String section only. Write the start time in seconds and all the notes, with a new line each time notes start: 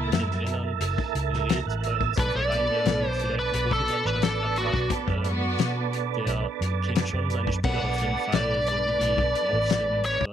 Already playing: A#3 E4
2.17 B3 D4 A4
2.52 B3 A4
4.89 B3 D4 A4
5.25 B3 F#4